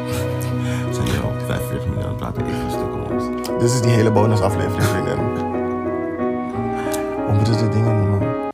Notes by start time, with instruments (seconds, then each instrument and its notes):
Already playing: cello section B2, grand piano B3 F#4 D#5, viola section D#4 B4, violin section B4 D#5
0.14 grand piano F#2
0.51 grand piano B3
0.87 grand piano F#4
1.24 grand piano D#5
1.60 grand piano B4
1.97 grand piano D#5
2.34 grand piano B1, french horn section B3 D#4, clarinet G#4, flute section G#5
2.73 grand piano F#4 D#5
3.10 grand piano B3 F#4 D#5, clarinet F#4, flute section F#5
3.47 french horn section B3 D#4, grand piano B3 F#4 D#5, clarinet B4, flute section B5
3.82 grand piano F#4 D#5
4.16 grand piano B3 F#4 D#5, clarinet A#4, flute section A#5
4.48 grand piano F#2, clarinet G#4, flute section G#5
4.83 grand piano F#4 D#5
5.19 grand piano B3 F#4 D#5
5.51 french horn section B3 D#4, grand piano B3 F#4 D#5, clarinet F#4, flute section F#5
5.84 clarinet E4, grand piano F#4 D#5, flute section E5
6.18 grand piano B3 F#4 D#5, clarinet F#4, flute section F#5
6.52 grand piano A#1, french horn section C#4 D#4, clarinet G4, flute section G5
6.86 grand piano D#4 D#5
7.17 grand piano C#4 D#4 D#5, clarinet G#4, flute section G#5
7.49 french horn section C#4 D#4, grand piano C#4 D#4, clarinet G4, flute section G5
7.53 grand piano D#5
7.87 grand piano D#4 D#5
8.20 grand piano C#4 D#4 D#5, clarinet G#4, flute section G#5